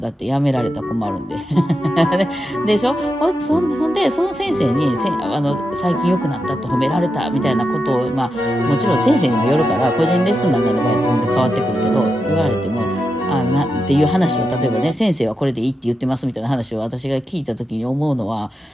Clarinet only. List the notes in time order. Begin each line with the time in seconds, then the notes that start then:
0.56 A4
0.81 F#4
1.05 E4
1.30 D4
1.55 E4
1.79 F#4
2.04 E4
2.29 C#4
2.53 F#4
2.78 E4
3.02 D4
3.51 F#4
4.49 G4
4.74 F#4
4.98 E4
5.22 D4
5.46 E4
5.71 F#4
5.96 E4
6.20 C#4
6.44 F#4
6.67 E4
6.92 D4
7.40 F#4
8.35 A#4
8.60 F#4
8.83 E4
9.08 D4
9.32 E4
9.56 F#4
9.80 A#4
10.17 C#5
10.30 B4
10.53 G4
10.77 F#4
11.02 E4
11.27 F#4
11.51 G4
11.74 A4
12.12 B4
12.24 B4
12.48 G4
12.72 F#4
12.96 E4
13.20 F#4
13.44 E4
13.69 D4
13.93 C#4
14.20 B3